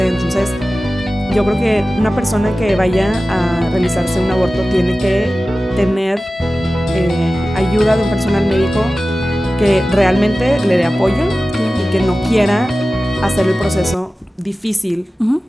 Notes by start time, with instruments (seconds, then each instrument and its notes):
Already playing: clean electric guitar B2 F#3 B3, upright piano D#4 F#4 A4, tonewheel organ B4 D#5 F#5 D#6, lead electric guitar C#5
0.01 steel-string acoustic guitar B3 D#4 F#4
0.13 fingered electric bass B1, steel-string acoustic guitar F#3 B3 D#4 F#4
0.25 steel-string acoustic guitar B3 D#4 F#4
0.37 fingered electric bass B1, steel-string acoustic guitar B2 F#3 B3 D#4 F#4
0.59 fingered electric bass B1, steel-string acoustic guitar F#3 B3 D#4 F#4, lead electric guitar D5
0.72 steel-string acoustic guitar B3 D#4 F#4
0.82 fingered electric bass G1, steel-string acoustic guitar G2 D3 G3 B3 D4 G4, upright piano D4 G4 B4, tonewheel organ D5 G5 D6
1.06 fingered electric bass G1, lead electric guitar F#5
1.29 fingered electric bass G1, steel-string acoustic guitar G2 D3 G3 B3 D4 G4, lead electric guitar G5
1.53 fingered electric bass D2, steel-string acoustic guitar G3 B3 D4 G4
1.65 steel-string acoustic guitar G3 B3 D4 G4
1.75 fingered electric bass G1, clean electric guitar B3, upright piano D4 G4 B4
1.87 steel-string acoustic guitar G3 B3 D4 G4
1.99 fingered electric bass G1, steel-string acoustic guitar G3 B3 D4 G4, upright piano A5
2.11 steel-string acoustic guitar G3 B3 D4 G4
2.23 fingered electric bass G1, steel-string acoustic guitar D3 G3 B3 D4 G4, upright piano G5
2.45 fingered electric bass A1, clean electric guitar A2, steel-string acoustic guitar E3 B3 C#4 E4, upright piano C#4 A4 B4 E5, tonewheel organ E5 A5 C#6
2.55 steel-string acoustic guitar B3 C#4 E4
2.68 fingered electric bass A1, steel-string acoustic guitar A2 E3 B3 C#4 E4, lead electric guitar D#5
2.91 fingered electric bass A1, lead electric guitar E5
3.13 fingered electric bass A1, steel-string acoustic guitar A2 E3 B3 C#4 E4, tambourine
3.36 fingered electric bass A1, steel-string acoustic guitar E3 B3 C#4 E4
3.49 steel-string acoustic guitar B3 C#4 E4
3.60 fingered electric bass A1, clean electric guitar B3, upright piano C#4 A4 B4, lead electric guitar F#5
3.73 steel-string acoustic guitar B3 C#4 E4
3.83 fingered electric bass A1, steel-string acoustic guitar E3 B3 C#4, clean electric guitar E4, lead electric guitar E5
3.88 steel-string acoustic guitar E4
3.94 steel-string acoustic guitar B3 C#4 E4
4.06 fingered electric bass A1, steel-string acoustic guitar A2 E3 B3 C#4 E4, tambourine
4.27 fingered electric bass B1, clean electric guitar B2, steel-string acoustic guitar F#3, tonewheel organ B4 D#5 F#5 D#6
4.32 steel-string acoustic guitar B3 D#4 F#4, upright piano D#4 F#4 B4, lead electric guitar D#5
4.42 steel-string acoustic guitar B3 D#4 F#4
4.53 fingered electric bass B1, steel-string acoustic guitar B2 F#3 B3 D#4 F#4
4.77 fingered electric bass B1
4.99 fingered electric bass B1, steel-string acoustic guitar B2 F#3 B3 D#4 F#4, electric slide guitar D5, tambourine
5.24 fingered electric bass F#2, steel-string acoustic guitar F#3 B3 D#4 F#4, electric slide guitar B4
5.35 steel-string acoustic guitar B3 D#4 F#4
5.47 fingered electric bass B1, clean electric guitar B3, upright piano D#4 F#4 A4, electric slide guitar B4
5.57 steel-string acoustic guitar B3 D#4 F#4
5.69 fingered electric bass B1, steel-string acoustic guitar F#3 B3 D#4, clean electric guitar F#4
5.73 steel-string acoustic guitar F#4
5.83 steel-string acoustic guitar B3 D#4 F#4
6.17 lead electric guitar E5
6.40 fingered electric bass E1, steel-string acoustic guitar E2 B2 E3 B3 E4 G#4, upright piano B3 E4 G#4 B4, tonewheel organ B4 E5 G#5 E6
6.63 fingered electric bass E1, steel-string acoustic guitar E3 B3 E4, tambourine
6.67 steel-string acoustic guitar G#4
6.73 upright piano B3 E4 G#4 B4
6.87 fingered electric bass C#2, steel-string acoustic guitar E2 B2 E3 B3 E4 G#4, tambourine
7.09 fingered electric bass E2, steel-string acoustic guitar E3 B3 G#4, lead electric guitar F#5, tambourine
7.21 steel-string acoustic guitar E3 B3 E4 G#4, tambourine
7.34 fingered electric bass E1, clean electric guitar G#4, tambourine
7.46 steel-string acoustic guitar E3 B3 E4 G#4
7.56 fingered electric bass B1, upright piano B3 E4 G#4 B4, clean electric guitar E4, tambourine
7.79 fingered electric bass C#2, steel-string acoustic guitar E2 B2 E3 B3 E4 G#4, lead electric guitar E5, tambourine
7.91 tambourine
8.03 fingered electric bass B1, steel-string acoustic guitar E3 B3 E4 G#4, tambourine
8.16 steel-string acoustic guitar E3 B3 E4 G#4
8.27 fingered electric bass E1, steel-string acoustic guitar E2 B2 E3 B3 E4 G#4, upright piano B3 E4 G#4 B4, lead electric guitar E5
8.50 fingered electric bass E1, steel-string acoustic guitar E3 B3 E4 G#4, lead electric guitar C#5, tambourine
8.61 upright piano B3 E4 G#4 B4
8.72 fingered electric bass C#2, steel-string acoustic guitar E2 B2 E3 B3 E4 G#4, tambourine
8.97 fingered electric bass E2, steel-string acoustic guitar E3 B3 E4 G#4, lead electric guitar B4, tambourine
9.08 steel-string acoustic guitar E3 B3 E4 G#4, tambourine
9.20 fingered electric bass E1, clean electric guitar G#4, tambourine
9.32 steel-string acoustic guitar E3 B3 E4 G#4
9.43 fingered electric bass B1, upright piano B3 E4 G#4 B4, clean electric guitar E4, tambourine
9.65 fingered electric bass C#2, steel-string acoustic guitar E2 B2 E3 B3 E4 G#4, tambourine
9.77 tambourine
9.89 fingered electric bass B1, steel-string acoustic guitar E3 B3 E4 G#4, lead electric guitar D#5, tambourine
9.99 steel-string acoustic guitar E3 B3 E4 G#4
10.13 fingered electric bass B1, steel-string acoustic guitar B3 D#4 F#4 C#5, upright piano C#4 D#4 F#4 B4, tonewheel organ B4 F#5 C#6 D#6
10.36 fingered electric bass B1, steel-string acoustic guitar B3 D#4 F#4 C#5, tambourine
10.49 upright piano C#4 D#4 F#4 B4
10.59 fingered electric bass A2, steel-string acoustic guitar B3 D#4 F#4 C#5, tambourine
10.81 fingered electric bass B2, steel-string acoustic guitar B3 D#4 F#4 C#5, lead electric guitar E5, tambourine
10.94 steel-string acoustic guitar D#4 F#4 C#5, tambourine
11.05 fingered electric bass B1, clean electric guitar C#5, tambourine
11.18 steel-string acoustic guitar F#4 C#5
11.29 fingered electric bass F#1, upright piano C#4 D#4 F#4 B4, clean electric guitar F#4, tambourine
11.34 lead electric guitar D#5
11.53 fingered electric bass A2, steel-string acoustic guitar B3 D#4 F#4 C#5, lead electric guitar D#5, tambourine
11.64 tambourine
11.75 fingered electric bass F#2, steel-string acoustic guitar B3 D#4 F#4 C#5, tambourine
11.88 steel-string acoustic guitar D#4 F#4 C#5
11.98 fingered electric bass B1, steel-string acoustic guitar B3 D#4 F#4, upright piano C#4 D#4 F#4 B4, lead electric guitar F#5, tambourine
12.03 steel-string acoustic guitar C#5
12.22 fingered electric bass B1, steel-string acoustic guitar B3 D#4, tambourine
12.26 steel-string acoustic guitar F#4 C#5, lead electric guitar F#5
12.33 upright piano C#4 D#4 F#4 B4, tambourine
12.45 fingered electric bass A2, steel-string acoustic guitar B3 D#4 F#4 C#5, tambourine
12.69 fingered electric bass B2, steel-string acoustic guitar B3 D#4 F#4 C#5, lead electric guitar D#5, tambourine
12.79 steel-string acoustic guitar D#4 F#4 C#5
12.92 fingered electric bass B1, clean electric guitar C#5
13.02 steel-string acoustic guitar D#4 F#4 C#5, tambourine
13.15 fingered electric bass F#1, upright piano C#4 D#4 F#4 B4, clean electric guitar F#4, tambourine
13.27 tambourine
13.37 fingered electric bass A2, steel-string acoustic guitar B3 D#4 F#4 C#5, tambourine
13.50 tambourine
13.60 fingered electric bass D#2, steel-string acoustic guitar B3 D#4 F#4 C#5, lead electric guitar F#5, tambourine
13.72 steel-string acoustic guitar D#4 F#4 C#5
13.82 fingered electric bass E1, steel-string acoustic guitar E3 B3 E4 G#4 B4, upright piano E4, tonewheel organ E5 G#5 E6
13.86 upright piano B3 G#4 B4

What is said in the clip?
Entonces, yo creo que una persona que vaya a realizarse un aborto tiene que tener eh, ayuda de un personal médico que realmente le dé apoyo y que no quiera hacer el proceso difícil,